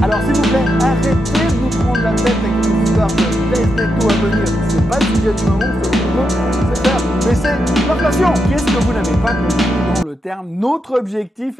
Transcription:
0.00 5.45 A1 medium
0.00 5.47 G3 medium
0.00 5.47 A3 medium
0.00 5.47 C4 medium
0.00 6.98 E4 medium
0.00 10.03 A4 medium
0.12 claves medium
0.35 shaker medium
0.43 snare loud
0.66 claves soft
0.80 shaker medium
1.03 shaker soft
1.12 kick loud
1.26 shaker medium
1.35 snare loud
1.49 kick loud
1.49 shaker soft
1.72 shaker medium
1.81 kick loud
1.95 claves medium
2.18 shaker medium
2.27 snare loud
2.63 shaker medium
2.86 shaker soft
2.95 kick loud
3.09 shaker medium
3.18 snare loud
3.32 shaker soft
3.55 shaker medium
3.64 kick loud
3.78 claves medium
4.01 shaker medium
4.09 snare loud
4.32 claves soft
4.46 shaker medium
4.70 shaker soft
4.78 kick loud
4.92 shaker soft
5.01 snare loud
5.15 kick loud
5.15 shaker soft
5.38 shaker medium
5.46 10.03 B1 medium
5.46 10.03 F3 medium
5.46 kick loud
5.61 claves medium
5.66 10.03 A3 medium
5.66 10.03 D4 medium
5.84 10.03 B3 medium
5.84 shaker soft
5.93 snare loud
6.30 shaker medium
6.53 shaker soft
6.62 kick loud
6.75 shaker medium
6.85 snare loud
6.98 shaker soft
7.21 shaker medium
7.30 kick loud
7.44 claves medium
7.67 shaker medium
7.76 snare medium
7.99 claves soft
8.13 shaker soft
8.36 shaker soft
8.45 kick loud
8.58 shaker medium
8.67 snare loud
8.81 kick medium
8.81 shaker soft
9.04 shaker soft
9.14 kick loud
9.27 claves medium
9.50 shaker medium
9.59 snare medium
9.96 shaker medium

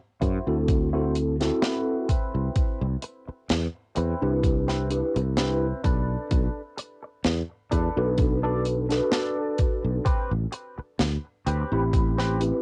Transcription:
0.21 0.38 F#2 loud
0.21 0.57 E4 medium
0.21 0.58 F#4 medium
0.21 0.58 C5 medium
0.21 kick medium
0.21 closed hi-hat medium
0.47 1.50 D2 medium
0.47 0.88 C4 medium
0.47 0.88 E4 medium
0.47 0.88 F#4 medium
0.47 0.88 A4 medium
0.68 kick loud
0.68 closed hi-hat medium
0.93 1.34 C4 medium
0.93 1.15 E4 loud
0.93 1.35 E4 medium
0.93 1.15 F#4 loud
0.93 1.35 F#4 medium
0.93 1.35 A4 medium
0.93 1.16 C5 loud
1.15 closed hi-hat medium
1.40 2.06 C4 medium
1.40 2.06 E4 medium
1.40 2.07 F#4 medium
1.40 2.07 A4 loud
1.40 muted clean electric guitar stroke soft
1.40 snare soft
1.40 closed hi-hat medium
1.62 2.08 E4 medium
1.62 2.09 F#4 medium
1.62 2.09 B4 medium
1.62 snare loud
1.62 closed hi-hat medium
2.08 2.85 C4 medium
2.08 2.86 E4 medium
2.08 2.86 B4 loud
2.08 kick loud
2.08 closed hi-hat medium
2.35 2.48 C2 medium
2.56 muted fretless electric bass stroke soft
2.56 kick loud
2.56 closed hi-hat medium
2.81 2.95 C2 medium
3.02 muted clean electric guitar stroke medium
3.02 closed hi-hat medium
3.27 muted clean electric guitar stroke soft
3.27 muted fretless electric bass stroke soft
3.49 3.66 E2 loud
3.49 snare loud
3.49 closed hi-hat medium
3.96 4.13 E2 loud
3.96 4.33 C4 medium
3.96 4.33 E4 medium
3.96 4.33 B4 medium
3.96 closed hi-hat medium
4.22 5.01 C2 loud
4.22 4.85 D4 medium
4.22 4.85 E4 medium
4.22 4.86 G4 medium
4.22 4.86 B4 medium
4.43 kick loud
4.43 closed hi-hat medium
4.68 4.90 C4 loud
4.68 4.90 E4 loud
4.68 4.91 B4 loud
4.68 snare soft
4.90 5.17 D4 medium
4.90 5.18 E4 medium
4.90 5.18 G4 medium
4.90 5.18 B4 medium
4.90 closed hi-hat medium
5.15 5.72 C2 loud
5.15 muted clean electric guitar stroke soft
5.15 closed hi-hat medium
5.37 5.83 C4 medium
5.37 5.64 D4 medium
5.37 5.65 E4 medium
5.37 5.84 E4 medium
5.37 5.65 G4 medium
5.37 5.84 B4 medium
5.37 5.65 B4 medium
5.37 snare loud
5.37 closed hi-hat medium
5.84 6.15 B1 medium
5.84 6.60 D4 medium
5.84 6.61 A4 medium
5.84 6.61 B4 loud
5.84 kick loud
5.84 closed hi-hat medium
6.31 6.47 B1 loud
6.31 kick loud
6.31 closed hi-hat medium
6.77 muted clean electric guitar stroke medium
6.77 closed hi-hat medium
7.02 muted clean electric guitar stroke soft
7.24 7.41 E2 loud
7.24 snare loud
7.24 closed hi-hat medium
7.71 7.88 E2 loud
7.71 8.08 D4 medium
7.71 8.08 A4 medium
7.71 8.08 B4 medium
7.71 kick medium
7.71 closed hi-hat medium
7.96 9.00 B1 loud
7.96 8.38 D4 medium
7.96 8.38 F#4 medium
7.96 8.38 A4 medium
7.96 8.38 B4 medium
8.18 kick loud
8.18 closed hi-hat medium
8.43 8.84 D4 medium
8.43 8.65 D4 loud
8.43 8.85 F#4 medium
8.43 8.66 A4 loud
8.43 8.85 A4 medium
8.43 8.85 B4 medium
8.43 8.66 D5 loud
8.65 closed hi-hat medium
8.89 10.03 D4 loud
8.89 10.03 F#4 medium
8.89 10.04 A4 medium
8.89 10.04 B4 loud
8.89 muted clean electric guitar stroke soft
8.89 snare soft
8.89 closed hi-hat medium
9.11 9.59 D4 medium
9.11 9.59 A4 medium
9.11 9.60 D5 medium
9.11 snare loud
9.11 closed hi-hat medium
9.58 kick loud
9.58 closed hi-hat medium
9.85 9.98 B1 medium
10.05 10.31 C4 loud
10.05 10.31 G4 loud
10.05 10.32 B4 loud
10.05 muted fretless electric bass stroke soft
10.05 kick loud
10.05 closed hi-hat medium
10.31 10.45 A1 medium
10.52 muted clean electric guitar stroke medium
10.52 closed hi-hat medium
10.78 muted clean electric guitar stroke soft
10.78 muted fretless electric bass stroke soft
10.99 11.16 D2 medium
10.99 snare loud
10.99 closed hi-hat medium
11.46 11.63 D2 loud
11.46 11.83 C4 medium
11.46 11.83 G4 medium
11.46 11.83 B4 medium
11.46 closed hi-hat medium
11.71 12.51 A1 loud
11.71 12.35 C4 medium
11.71 12.35 E4 medium
11.71 12.35 G4 medium
11.71 12.36 B5 medium
11.93 kick loud
11.93 closed hi-hat medium
12.18 12.40 C4 loud
12.18 12.40 G4 loud
12.18 12.41 B4 loud
12.18 snare soft
12.40 12.62 C4 medium
12.40 12.62 E4 medium
12.40 12.62 G4 medium
12.40 12.62 B4 medium
12.40 closed hi-hat medium

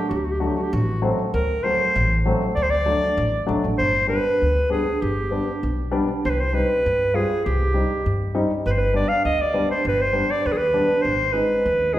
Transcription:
0.00 0.11 G4 medium
0.10 0.48 D2 medium
0.10 0.18 F#4 medium
0.17 0.26 G4 medium
0.25 0.33 F#4 medium
0.32 0.42 G4 medium
0.40 0.56 F#3 medium
0.40 0.56 A3 medium
0.40 0.56 D4 medium
0.40 0.49 F#4 medium
0.47 0.58 G4 medium
0.56 0.65 F#4 medium
0.63 0.75 G4 medium
0.73 1.10 A1 loud
0.73 1.03 F#4 medium
1.02 1.18 F#3 medium
1.02 1.18 A3 medium
1.02 1.18 C4 medium
1.33 1.71 D2 medium
1.33 1.65 A#4 medium
1.64 1.80 F#3 medium
1.64 1.80 A3 medium
1.64 1.80 C4 medium
1.64 2.26 C5 loud
1.96 2.32 A1 loud
2.25 2.41 F#3 medium
2.25 2.42 A3 medium
2.25 2.42 C4 medium
2.55 2.94 D2 medium
2.55 2.65 D5 loud
2.63 2.72 C5 medium
2.70 3.49 D5 loud
2.86 3.02 F#3 medium
2.86 3.02 A3 medium
2.86 3.02 D4 medium
3.17 3.36 A1 loud
3.47 3.63 C2 medium
3.47 3.63 F#3 medium
3.47 3.63 A3 medium
3.47 3.63 D4 medium
3.64 3.78 A1 medium
3.78 4.17 G1 medium
3.78 4.07 C5 loud
4.07 4.24 G3 medium
4.07 4.24 B3 soft
4.07 4.24 D4 medium
4.07 4.67 B4 medium
4.42 4.78 D2 medium
4.70 4.86 G3 medium
4.70 4.86 B3 medium
4.70 4.86 D4 medium
4.70 5.03 G#4 medium
5.02 5.39 G1 medium
5.02 5.93 G4 medium
5.31 5.47 G3 soft
5.31 5.47 B3 medium
5.31 5.47 D4 medium
5.63 5.99 B1 medium
5.91 6.07 G3 medium
5.91 6.08 B3 medium
5.91 6.08 D4 medium
6.25 6.61 C2 medium
6.25 6.32 C5 medium
6.30 6.42 B4 medium
6.40 6.56 C5 medium
6.53 6.68 G3 medium
6.53 6.69 C4 soft
6.53 6.69 D#4 medium
6.53 7.17 B4 loud
6.86 7.22 G2 medium
7.14 7.29 G3 medium
7.14 7.29 C4 medium
7.14 7.29 F4 medium
7.14 7.45 G#4 medium
7.46 7.82 C2 medium
7.46 8.31 G4 medium
7.74 7.89 G3 medium
7.74 7.89 C4 soft
7.74 7.90 D#4 medium
8.06 8.42 G2 medium
8.34 8.50 G3 medium
8.34 8.50 C4 medium
8.34 8.50 D#4 medium
8.66 9.01 G1 medium
8.66 8.71 B4 medium
8.66 8.79 C5 medium
8.78 8.94 B4 medium
8.93 9.09 G3 medium
8.93 9.09 B3 soft
8.93 9.09 D4 medium
8.93 9.10 D5 medium
9.09 9.24 F5 loud
9.25 9.61 D2 medium
9.25 9.43 D#5 medium
9.41 9.70 D5 medium
9.54 9.69 G3 medium
9.54 9.69 B3 medium
9.54 9.70 D4 medium
9.71 9.84 C5 medium
9.85 10.21 G1 medium
9.85 10.03 B4 medium
10.02 10.32 C5 medium
10.13 10.29 G3 medium
10.13 10.29 B3 medium
10.13 10.29 D4 medium
10.31 10.48 D5 medium
10.46 10.81 D#2 medium
10.46 10.54 B4 medium
10.52 10.59 G#4 medium
10.58 11.04 B4 loud
10.74 10.89 G3 medium
10.74 10.89 B3 medium
10.74 10.89 D4 medium
11.02 11.40 G#1 medium
11.02 11.34 C5 medium
11.33 11.48 G#3 medium
11.33 11.48 C4 soft
11.33 11.48 D#4 medium
11.33 11.95 B4 loud
11.66 11.98 D#2 medium
11.93 11.98 G#3 medium
11.93 11.98 C4 soft
11.93 11.98 D#4 medium
11.93 11.98 G#4 medium

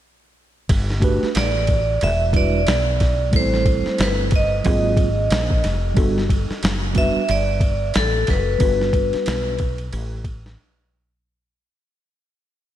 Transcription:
0.69 1.20 G1 loud
0.69 kick loud
0.69 ride medium
0.90 snare soft
1.00 1.26 A3 medium
1.00 1.27 D4 medium
1.00 1.27 F#4 medium
1.00 1.28 G4 medium
1.00 1.28 B4 medium
1.00 kick medium
1.00 ride medium
1.23 muted fretless electric bass stroke soft
1.23 snare soft
1.35 1.98 A1 loud
1.35 2.04 D5 medium
1.35 snare loud
1.35 hi-hat pedal soft
1.35 ride medium
1.67 kick medium
1.67 ride medium
2.01 2.65 E1 loud
2.01 2.18 E5 medium
2.01 ride medium
2.32 2.58 G3 medium
2.32 2.59 D4 medium
2.32 2.59 E4 soft
2.32 2.60 F#4 soft
2.32 2.60 B4 medium
2.32 3.37 D5 medium
2.32 kick medium
2.32 ride soft
2.67 3.30 B1 medium
2.67 snare loud
2.67 hi-hat pedal medium
2.67 ride medium
3.00 kick medium
3.00 snare soft
3.00 ride medium
3.31 3.83 A1 medium
3.31 4.26 G3 medium
3.31 4.26 A3 medium
3.31 3.41 B3 soft
3.31 4.27 E4 medium
3.31 kick loud
3.31 ride medium
3.35 4.28 A4 medium
3.35 4.02 C5 loud
3.40 4.30 C4 medium
3.54 snare soft
3.65 kick medium
3.65 ride soft
3.86 muted fretless electric bass stroke soft
3.86 snare soft
3.98 4.62 G1 medium
3.98 snare loud
3.98 hi-hat pedal soft
3.98 ride medium
4.03 4.17 B4 medium
4.31 kick loud
4.31 ride medium
4.36 5.62 D#5 medium
4.64 5.28 G#1 loud
4.64 5.05 F#3 medium
4.64 5.06 A#3 medium
4.64 5.06 C4 medium
4.64 5.06 F4 medium
4.64 5.07 G#4 medium
4.64 kick medium
4.64 ride medium
4.97 kick medium
4.97 ride soft
5.30 5.62 A#1 medium
5.30 snare medium
5.30 hi-hat pedal medium
5.30 ride medium
5.50 kick medium
5.64 5.95 F1 medium
5.64 snare soft
5.64 ride medium
5.94 6.47 G1 medium
5.94 6.21 G3 medium
5.94 6.21 B3 medium
5.94 6.22 D4 medium
5.94 6.22 F#4 medium
5.94 6.22 A4 medium
5.94 kick loud
5.94 ride medium
6.18 snare soft
6.29 kick medium
6.29 ride medium
6.50 muted fretless electric bass stroke soft
6.50 snare soft
6.63 7.13 F#1 medium
6.63 snare loud
6.63 hi-hat pedal soft
6.63 ride medium
6.93 7.20 G3 medium
6.93 7.20 B3 medium
6.93 7.21 D4 medium
6.93 7.21 F#4 medium
6.93 7.22 B4 medium
6.93 kick medium
6.93 ride medium
6.98 7.31 E5 loud
7.16 muted fretless electric bass stroke soft
7.29 7.92 G1 medium
7.29 7.92 D5 loud
7.29 ride medium
7.60 kick medium
7.60 ride soft
7.94 8.27 A1 medium
7.94 8.27 A4 medium
7.94 snare medium
7.94 hi-hat pedal soft
7.94 ride medium
8.27 8.59 F#1 medium
8.27 9.57 B4 medium
8.27 kick medium
8.27 snare soft
8.27 ride medium
8.58 9.11 G1 medium
8.58 9.53 G3 medium
8.58 9.54 B3 medium
8.58 9.54 D4 medium
8.58 9.55 F#4 medium
8.58 9.55 B4 medium
8.58 kick medium
8.58 ride medium
8.81 snare soft
8.93 kick medium
8.93 ride soft
9.13 muted fretless electric bass stroke soft
9.13 snare soft
9.13 ride soft
9.26 9.90 B1 medium
9.26 snare loud
9.26 hi-hat pedal soft
9.26 ride medium
9.59 kick loud
9.59 ride medium
9.78 ride soft
9.93 10.55 A1 medium
9.93 ride medium
10.24 kick medium
10.24 ride medium
10.46 snare soft

